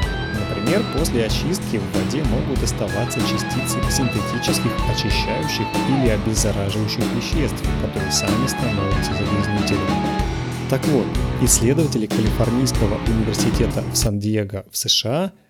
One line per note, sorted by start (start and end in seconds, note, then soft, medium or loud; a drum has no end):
0.01 0.24 E1 medium
0.01 0.65 E3 medium
0.01 0.66 G#3 medium
0.01 0.67 B3 medium
0.01 0.67 E4 medium
0.01 kick loud
0.01 closed hi-hat medium
0.06 0.35 G5 medium
0.34 0.56 E1 medium
0.34 closed hi-hat medium
0.38 0.98 E5 loud
0.66 0.88 E1 medium
0.66 0.97 E3 medium
0.66 0.98 G#3 medium
0.66 0.99 B3 medium
0.66 0.99 E4 medium
0.66 snare loud
0.66 closed hi-hat medium
0.66 tambourine loud
0.98 1.19 E1 medium
0.98 1.28 E3 medium
0.98 1.28 G#3 medium
0.98 1.29 B3 medium
0.98 1.30 E4 medium
0.98 kick medium
0.98 closed hi-hat medium
1.29 1.51 E1 medium
1.29 1.92 E3 medium
1.29 1.92 G#3 medium
1.29 1.92 B3 medium
1.29 1.94 E4 medium
1.29 kick medium
1.29 closed hi-hat medium
1.62 1.83 E1 medium
1.62 closed hi-hat medium
1.78 snare soft
1.92 2.15 E1 medium
1.92 2.24 E3 medium
1.92 2.24 G#3 medium
1.92 2.24 B3 medium
1.92 2.25 E4 medium
1.92 snare loud
1.92 closed hi-hat medium
1.92 tambourine loud
2.24 2.46 E1 medium
2.24 2.55 E3 medium
2.24 2.55 G#3 medium
2.24 2.55 B3 medium
2.24 2.57 E4 medium
2.24 kick medium
2.24 closed hi-hat medium
2.55 2.77 E1 medium
2.55 3.18 E3 medium
2.55 3.18 G#3 medium
2.55 3.19 B3 loud
2.55 3.20 E4 loud
2.55 kick loud
2.55 closed hi-hat medium
2.87 3.09 E1 medium
2.87 3.04 G#5 loud
2.87 closed hi-hat medium
3.08 3.21 E5 medium
3.19 3.41 E1 medium
3.19 3.51 E3 medium
3.19 3.50 G#3 medium
3.19 3.51 B3 medium
3.19 3.52 E4 medium
3.19 snare loud
3.19 closed hi-hat medium
3.19 tambourine loud
3.24 3.37 C#5 loud
3.36 3.53 G#5 loud
3.36 snare soft
3.50 3.73 E1 medium
3.50 3.80 E3 medium
3.50 3.81 G#3 medium
3.50 3.82 B3 medium
3.50 3.82 E4 medium
3.50 3.68 E5 medium
3.50 closed hi-hat medium
3.71 3.84 C#5 loud
3.82 4.05 E1 medium
3.82 4.45 E3 medium
3.82 4.46 G#3 medium
3.82 4.46 B3 loud
3.82 4.46 E4 medium
3.82 kick medium
3.82 closed hi-hat medium
3.87 4.01 G#5 loud
4.02 4.16 E5 medium
4.15 4.36 E1 medium
4.15 closed hi-hat medium
4.19 4.32 C#5 medium
4.34 4.48 G#5 loud
4.46 4.69 E1 medium
4.46 4.76 E3 medium
4.46 4.77 G#3 medium
4.46 4.78 B3 medium
4.46 4.78 E4 loud
4.46 4.63 E5 loud
4.46 snare loud
4.46 closed hi-hat loud
4.46 tambourine loud
4.66 4.79 C#5 loud
4.78 5.00 E1 medium
4.78 5.08 E3 medium
4.78 5.08 G#3 medium
4.78 5.08 B3 loud
4.78 5.09 E4 medium
4.78 kick medium
4.78 closed hi-hat medium
4.82 6.04 A4 loud
5.08 5.32 A1 medium
5.08 5.71 A2 medium
5.08 5.72 E3 medium
5.08 5.73 A3 loud
5.08 5.73 C#4 loud
5.08 5.73 E4 loud
5.08 kick loud
5.08 closed hi-hat medium
5.42 5.64 A1 medium
5.42 closed hi-hat medium
5.72 5.95 A1 medium
5.72 6.03 A2 medium
5.72 6.04 E3 medium
5.72 6.06 A3 medium
5.72 6.05 C#4 medium
5.72 6.05 E4 medium
5.72 snare loud
5.72 closed hi-hat loud
5.72 tambourine loud
6.05 6.27 A1 medium
6.05 6.36 A2 medium
6.05 6.37 E3 medium
6.05 6.38 A3 medium
6.05 6.38 C#4 medium
6.05 6.39 E4 medium
6.05 kick medium
6.05 closed hi-hat medium
6.37 6.59 A1 medium
6.37 6.99 A2 medium
6.37 7.00 E3 loud
6.37 7.01 A3 loud
6.37 7.01 C#4 loud
6.37 7.02 E4 loud
6.37 kick medium
6.37 closed hi-hat medium
6.69 6.91 A1 medium
6.69 closed hi-hat medium
7.00 7.22 A1 medium
7.00 7.31 A2 medium
7.00 7.32 E3 medium
7.00 7.32 A3 loud
7.00 7.33 C#4 medium
7.00 7.33 E4 medium
7.00 snare loud
7.00 closed hi-hat medium
7.00 tambourine loud
7.32 7.54 A1 medium
7.32 7.62 A2 medium
7.32 7.63 E3 medium
7.32 7.63 A3 medium
7.32 7.63 C#4 medium
7.32 7.63 E4 medium
7.32 kick loud
7.32 closed hi-hat medium
7.64 7.86 D2 medium
7.64 8.26 D3 loud
7.64 8.27 A3 medium
7.64 8.28 D4 loud
7.64 8.28 F#4 loud
7.64 kick loud
7.64 closed hi-hat medium
7.96 8.18 D2 medium
7.96 closed hi-hat medium
8.00 8.14 G#5 loud
8.16 8.31 E5 medium
8.27 8.49 D2 medium
8.27 8.57 D3 medium
8.27 8.58 A3 medium
8.27 8.59 D4 medium
8.27 8.59 F#4 medium
8.27 snare loud
8.27 closed hi-hat loud
8.27 tambourine loud
8.31 8.45 C#5 medium
8.47 8.61 G#5 loud
8.58 8.81 D2 medium
8.58 8.90 D3 medium
8.58 8.90 A3 medium
8.58 8.91 D4 medium
8.58 8.91 F#4 medium
8.58 closed hi-hat medium
8.63 8.77 E5 medium
8.79 8.93 C#5 loud
8.91 9.14 D2 medium
8.91 9.53 D3 loud
8.91 9.54 A3 medium
8.91 9.54 D4 loud
8.91 9.55 F#4 loud
8.91 kick medium
8.91 snare medium
8.96 9.10 G#5 loud
9.12 9.25 E5 medium
9.23 9.45 D2 medium
9.23 snare medium
9.28 9.41 C#5 medium
9.43 9.57 G#5 loud
9.54 9.78 D2 medium
9.54 9.86 D3 medium
9.54 9.86 A3 medium
9.54 9.87 D4 medium
9.54 9.87 F#4 loud
9.54 snare medium
9.61 9.74 E5 loud
9.72 snare medium
9.76 9.89 C#5 medium
9.87 10.09 D2 medium
9.87 10.17 D3 medium
9.87 10.17 A3 medium
9.87 10.18 D4 medium
9.87 10.18 F#4 loud
9.87 snare loud
9.91 10.20 G#4 loud
10.04 snare loud
10.19 11.11 E1 medium
10.19 11.14 E2 medium
10.19 11.13 B2 medium
10.19 11.14 E3 medium
10.19 kick loud
10.19 crash loud
10.19 tambourine soft
10.52 closed hi-hat medium
10.52 tambourine soft
10.83 snare loud
10.83 closed hi-hat loud
10.83 tambourine loud
10.83 tambourine medium
11.14 11.44 B1 medium
11.14 11.46 B2 medium
11.14 11.46 F#3 medium
11.14 11.46 B3 medium
11.14 kick loud
11.14 closed hi-hat medium
11.14 tambourine medium
11.46 11.62 E1 loud
11.46 11.61 E2 medium
11.46 11.61 B2 medium
11.46 kick medium
11.46 closed hi-hat medium
11.46 tambourine medium
11.62 11.92 E1 medium
11.62 11.88 E2 medium
11.62 11.88 B2 medium
11.79 closed hi-hat medium
11.79 tambourine medium
12.10 snare loud
12.10 closed hi-hat medium
12.10 tambourine loud
12.12 tambourine loud
12.25 12.71 B1 loud
12.25 12.73 B2 medium
12.25 12.73 F#3 medium
12.25 12.73 B3 medium
12.25 kick loud
12.43 closed hi-hat medium
12.43 tambourine medium
12.74 13.04 A#1 medium
12.74 13.04 A#2 medium
12.74 13.05 F3 medium
12.74 13.05 A#3 loud
12.74 kick loud
12.74 closed hi-hat medium
12.74 tambourine soft
13.05 13.20 E2 medium
13.05 13.20 E3 medium
13.05 13.21 B3 medium
13.05 kick loud
13.05 closed hi-hat medium
13.05 tambourine soft
13.20 13.51 E1 medium
13.20 13.52 E2 medium
13.20 13.53 B2 medium
13.20 13.53 E3 loud
13.38 snare loud
13.38 closed hi-hat loud
13.38 tambourine loud
13.54 13.69 D2 loud
13.54 13.69 D3 medium
13.54 13.69 A3 medium
13.54 kick loud
13.70 13.99 E1 medium
13.70 13.95 E2 medium
13.70 13.95 B2 medium
13.70 closed hi-hat medium
13.70 tambourine medium
14.02 kick loud
14.02 closed hi-hat medium
14.02 tambourine medium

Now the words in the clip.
Например, после очистки в воде могут оставаться частицы синтетических очищающих или обеззараживающих веществ, которые сами становятся загрязнителями. Так вот, исследователи Калифорнийского университета в Сан-Диего в США